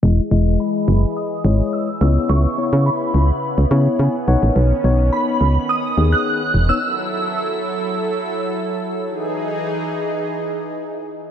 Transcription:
<<
  \new Staff \with { instrumentName = "Synth bell" } { \time 4/4 \key e \major \tempo 4 = 106 r4 b''4 dis'''4 e'''8 e'''8 | cis'''4 b''4 r2 | r4 b''4 dis'''8. fis'''4 e'''16~ | e'''2. r4 |
r1 | }
  \new Staff \with { instrumentName = "Tine electric piano" } { \time 4/4 \key e \major << { r1 | r2. gis''8 fis''8 | r1 | r1 |
r1 | } \\ { <gis e' dis''>16 r16 <gis e' dis''>4~ <gis e' dis''>16 r8. <gis e' cis''>8. r16 <b e' cis''>8~ | <b e' cis''>16 r16 <b e' cis''>4~ <b e' cis''>16 r8. <b e' cis''>8. r16 <b dis' cis''>8~ | <b dis' cis''>16 r16 <b dis' cis''>4~ <b dis' cis''>16 r8. <b dis' gis'>8. r8 <b dis' cis''>16 | r1 |
r1 | } >> }
  \new Staff \with { instrumentName = "Analog synth pad" } { \time 4/4 \key e \major << { <e gis'>2.~ <e gis'>8 <cis e'>8~ | <cis e'>2.~ <cis e'>8 <dis cis'>8~ | <dis cis'>1 | <fis a'>1 |
<e dis' gis'>1 | } \\ { dis''2.~ dis''8 b8~ | b1~ | b1 | e'1 |
r1 | } >> }
  \new Staff \with { instrumentName = "FM bass" } { \clef bass \time 4/4 \key e \major e,,8 e,,8. r16 fis,,8 r8 gis,,8 r8 cis,8 | cis,8 r16 cis8 r16 cis,8 r16 cis,16 cis8 cis16 r16 b,,16 a,,16 | b,,8 b,,8. r16 cis,8 r8 dis,8 r8 e,,8 | r1 |
r1 | }
>>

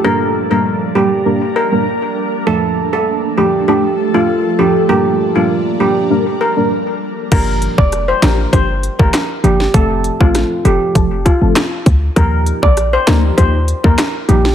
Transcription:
<<
  \new Staff \with { instrumentName = "Steel pan" } { \time 4/4 \key g \minor \tempo 4 = 99 bes'16 r8 bes'16 r8 g'16 r8. bes'16 r4 r16 | a'16 r8 a'16 r8 g'16 r16 g'16 r8 f'16 r8 g'16 r16 | g'16 r8 f'16 r8 g'16 r8. bes'16 r4 r16 | bes'16 r8 d''16 r16 c''16 bes'16 r16 c''16 r8 bes'16 r8 g'16 r16 |
a'16 r8 f'8 r16 g'8 r8 f'16 r4 r16 | bes'16 r8 d''16 r16 c''16 bes'16 r16 c''16 r8 bes'16 r8 g'16 r16 | }
  \new Staff \with { instrumentName = "Synth stab" } { \time 4/4 \key g \minor <g bes d' bes'>8. <g bes d' bes'>8. <g bes d' bes'>8 <g bes d' bes'>16 r8 <g bes d' bes'>16 r4 | <f a d' a'>4. <f a d' a'>8 <f a d' a'>16 r8 <f a d' a'>16 r8 <f a d' a'>16 r16 | <g bes d' bes'>8. <g bes d' bes'>8. <g bes d' bes'>8 <g bes d' bes'>16 r8 <g bes d' bes'>16 r4 | <f bes d' g'>4. <f bes d' g'>8 <f bes d' g'>16 r8 <f bes d' g'>16 r8 <f bes d' g'>16 r16 |
<f a c' a'>8. <f a c' a'>8. <f a c' a'>8 <f a c' a'>16 r8 <f a c' a'>16 r4 | <f bes ees' g'>4. <f bes ees' g'>8 <f bes ees' g'>16 r8 <f bes ees' g'>16 r8 <f bes ees' g'>16 r16 | }
  \new Staff \with { instrumentName = "Ambient pad" } { \time 4/4 \key g \minor << { <g bes bes'>1 | <f a a'>1 | <g bes bes'>1 | r1 |
r1 | r1 | } \\ { d'1~ | d'1 | d'1 | r1 |
r1 | r1 | } >> }
  \new Staff \with { instrumentName = "808-style bass" } { \clef bass \time 4/4 \key g \minor r1 | r1 | r1 | g,,8. f,,8. a,,8 g,,8. g,,16 r8 g,,8 |
f,,8. a,,8 r16 f,,16 r16 f,,8. g,,16 r8 d,8 | ees,8. bes,,8. d,8 ees,8. ees,16 r8 bes,,8 | }
  \new DrumStaff \with { instrumentName = "Drums" } \drummode { \time 4/4 r4 r4 r4 r4 | r4 r4 r4 r4 | r4 r4 r4 r4 | <cymc hh bd>8 hh16 bd16 <hh ss>8 <hc hh sn>8 <hh bd>8 hh16 bd16 <hc hh ss sn>8 hh16 sn16 |
<hh bd>8 hh16 bd16 <hh ss sn>8 hh8 <hh bd>8 <hh bd>8 <hc hh ss sn>8 <hh bd>8 | <hh bd>8 hh16 bd16 <hh ss>8 <hc hh sn>8 <hh bd>8 hh16 bd16 <hc hh ss sn>8 hh16 sn16 | }
>>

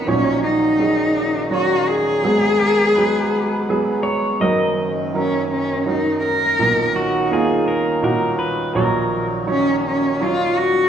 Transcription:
<<
  \new Staff \with { instrumentName = "Pedal steel guitar" } { \time 3/4 \key dis \minor \tempo 4 = 83 r2. | r8 ais'8 b'4. cis''8 | dis''8. r2 r16 | r8 fis'8 gis'8 ais'8 ais'8 b'8 |
ais'8. r2 r16 | }
  \new Staff \with { instrumentName = "Cello" } { \time 3/4 \key dis \minor cis'8 dis'4. fis'8 gis'8~ | gis'2~ gis'8 r8 | r4 cis'8 cis'8 dis'8 ais'8~ | ais'4 r2 |
r4 cis'8 cis'8 eis'8 fis'8 | }
  \new Staff \with { instrumentName = "Grand piano" } { \time 3/4 \key dis \minor <fis dis' cis''>4 <fis dis' gis'>8 r8 <fis dis' cis''>4 | <fis b gis'>4 <fis b gis'>8 r8 <fis b gis'>4 | <fis dis' ais'>4 <fis dis' ais'>8 r8 <fis dis' ais'>4 | <ais, dis' ais'>4 <ais dis' eis'>8 r8 <ais, dis' fis'>4 |
<fis dis' cis''>4 <fis dis' cis''>8 r8 <fis dis' cis''>4 | }
  \new Staff \with { instrumentName = "Grand piano" } { \clef bass \time 3/4 \key dis \minor <ais,, ais,>2. | <gis,, gis,>2. | <fis,, fis,>2. | <b,, b,>2. |
<ais,, ais,>2. | }
  \new Staff \with { instrumentName = "Harmonium" } { \clef bass \time 3/4 \key dis \minor << { <ais, dis cis'>2. | <gis, b>2. | <fis, cis'>2. | <dis dis'>2. |
<ais, dis cis'>2. | } \\ { fis2.~ | fis2. | dis2. | r2. |
fis2. | } >> }
>>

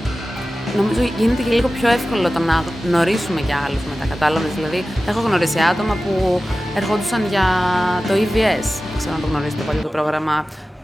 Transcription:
<<
  \new Staff \with { instrumentName = "Lead electric guitar" } { \time 4/4 \key d \minor \tempo 4 = 98 r8 <g' g''>8 <e' e''>4 <d' d''>8 <c' c''>8 <c' c''>8. r16 | r1 | r8 <a' a''>8 <f' f''>4 r8 <a' a''>8 <f' f''>4 | r8 <a' a''>8 <f' f''>8 <d' d''>2 r8 | }
  \new Staff \with { instrumentName = "Distorted electric guitar" } { \clef bass \time 4/4 \key d \minor <c g c'>8 <c g c'>8 <c g c'>8 <c g c'>8 <c g c'>8 <c g c'>8 <c g c'>8 <c g c'>8 | <c g c'>8 <c g c'>8 <c g c'>8 <c g c'>8 <c g c'>8 <c g c'>8 <c g c'>8 <c g c'>8 | <d, a, d>8 <d, a, d>8 <d, a, d>8 <d, a, d>8 <d, a, d>8 <d, a, d>8 <d, a, d>8 <d, a, d>8 | <d, a, d>8 <d, a, d>8 <d, a, d>8 <d, a, d>8 <d, a, d>8 <d, a, d>8 <d, a, d>8 <d, a, d>8 | }
  \new Staff \with { instrumentName = "Picked electric bass" } { \clef bass \time 4/4 \key d \minor c,8 g,,16 c,4. g,,8. g,,8 c,8 | c,8 g,,16 c,4. g,,8. g,,8 cis,8 | d,,8 a,,16 d,,4. a,,8. a,,8 d,,8 | d,,8 a,,16 d,,4. a,,16 e,,8 d,,8 c,8 | }
  \new DrumStaff \with { instrumentName = "Drums" } \drummode { \time 4/4 <cymc bd>8 hho8 <hho sn>8 <hho bd>8 <hho bd>8 <hho bd>8 <hho sn>8 hho8 | <hho bd>8 hho8 <hho sn>8 <hho bd>8 <hho bd>8 <hho bd>8 <hho sn>8 hho8 | <hho bd>8 hho8 <hho sn>8 <hho bd>8 <hho bd>8 <hho bd>8 <hho sn>8 hho8 | <hho bd>8 hho8 <hho sn>8 <hho bd>8 <hho bd>8 <hho bd>8 bd8 sn16 bd16 | }
>>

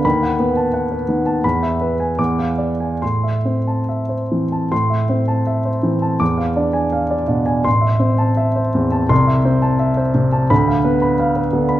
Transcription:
<<
  \new Staff \with { instrumentName = "Grand piano" } { \time 2/4 \key a \minor \tempo 4 = 83 << { b''8 r4. | b''8 r8 d'''8 r8 | c'''8 r4. | c'''8 r4. |
d'''8 r4. | c'''8 r4. | c'''8 r4. | b''8 r4. | } \\ { r16 fis''16 b'16 a''16 fis''16 b'16 dis16 a''16 | r16 e''16 b'16 gis''16 r16 f''16 d''16 gis''16 | r16 e''16 c''16 a''16 e''16 c''16 e16 a''16 | r16 e''16 c''16 a''16 e''16 c''16 e16 a''16 |
r16 f''16 d''16 gis''16 f''16 d''16 b,16 gis''16 | r16 e''16 c''16 a''16 e''16 c''16 e,16 a''16 | r16 e''16 c''16 a''16 e''16 c''16 c16 a''16 | r16 f''16 b'16 b''16 f''16 b'16 d16 b''16 | } >> }
  \new Staff \with { instrumentName = "Grand piano" } { \time 2/4 \key a \minor dis,8 b4 b8 | e,4 e,4 | a,8 c'4 c'8 | a,8 c'4 c'8 |
e,8 d'4 d'8 | a,,8 c'4 c'8 | c,8 c'4 c'8 | d,8 b4 b8 | }
>>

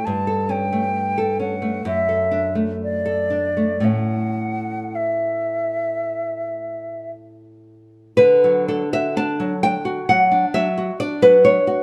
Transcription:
<<
  \new Staff \with { instrumentName = "Flute" } { \time 4/4 \key d \major \tempo 4 = 62 a''8 g''4 fis''8 e''8 r8 d''4 | fis''4 e''2 r4 | r1 | }
  \new Staff \with { instrumentName = "Nylon-string guitar" } { \time 4/4 \key d \major << { r1 | r1 | b'8 a'16 e''16 a''8 g''8 fis''8 e''8 d''16 b'16 cis''8 | } \\ { g,16 a'16 cis'16 a8 a'16 cis'16 a16 fis,16 a'16 d'16 a8 a'16 d'16 a16 | <a, a cis'>1 | d16 fis16 d'16 fis'16 d'16 fis16 d'16 fis'16 fis16 d'16 fis16 fis'16 d'16 fis16 d'16 fis'16 | } >> }
>>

